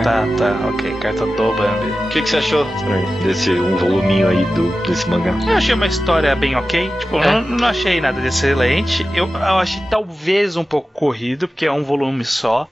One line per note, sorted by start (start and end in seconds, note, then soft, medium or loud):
0.00 0.11 B3 soft
0.00 0.12 E4 medium
0.00 0.11 E5 medium
0.00 0.12 B5 medium
0.11 1.18 A1 medium
0.11 1.35 C4 medium
0.11 0.54 F#4 medium
0.11 0.32 E5 soft
0.11 1.35 C6 soft
0.34 0.55 A5 soft
0.54 0.97 G4 medium
0.54 0.76 C6 soft
0.75 0.97 E6 soft
0.96 1.39 A4 medium
0.96 1.17 C6 soft
1.18 1.38 A5 soft
1.38 2.42 A1 medium
1.38 2.60 A3 medium
1.38 1.79 C5 medium
1.38 2.60 D#5 medium
1.38 1.57 F#5 soft
1.38 3.90 B5 medium
1.59 1.80 A5 soft
1.80 2.21 B4 medium
1.80 2.01 B5 medium
2.01 2.21 D#6 soft
2.20 2.62 A4 medium
2.20 2.42 B5 soft
2.41 2.63 A5 medium
2.62 3.69 G1 medium
2.62 3.88 B3 medium
2.62 3.04 G4 medium
2.62 6.53 E5 medium
2.62 2.83 G5 soft
2.85 3.06 B5 soft
3.04 3.47 A4 medium
3.04 3.27 E6 soft
3.27 3.48 G6 soft
3.47 3.90 B4 medium
3.47 3.70 E6 soft
3.69 3.90 B5 soft
3.89 4.97 A1 medium
3.89 6.56 A3 medium
3.89 4.32 D5 medium
3.89 4.10 F#5 medium
3.89 5.18 C6 medium
4.10 4.32 A5 soft
4.30 4.53 C5 medium
4.30 4.52 C6 soft
4.52 4.74 A4 medium
4.52 4.74 E6 soft
4.74 5.18 B4 medium
4.74 4.96 C6 soft
4.96 5.18 A5 soft
5.17 6.33 B1 medium
5.17 5.64 E4 medium
5.17 5.40 G5 soft
5.17 6.56 B5 soft
5.41 5.64 B5 soft
5.64 6.09 F#4 medium
5.64 5.86 E6 soft
5.88 6.10 G6 soft
6.09 6.56 G4 medium
6.09 6.32 E6 soft
6.32 6.56 B5 soft
6.54 7.81 B1 medium
6.54 8.04 F#3 medium
6.54 7.05 B4 medium
6.54 8.04 D#5 soft
6.54 6.78 A5 soft
6.54 9.58 C6 soft
6.78 7.04 B5 soft
7.04 7.55 A4 medium
7.04 7.29 D#6 soft
7.29 7.55 F#6 soft
7.53 8.07 F#4 medium
7.53 7.80 D#6 soft
7.80 8.07 B5 soft
8.05 9.37 E2 soft
8.05 9.95 G3 soft
8.05 9.63 E4 soft
8.05 9.95 E5 soft
8.05 8.31 G5 soft
8.32 8.59 B5 soft
8.57 8.84 E6 soft
8.84 9.11 G6 soft
9.09 9.36 E6 soft
9.35 9.61 B5 soft
9.62 9.95 B1 soft
9.62 9.87 G5 soft
9.62 9.95 B5 soft
9.89 9.95 B5 soft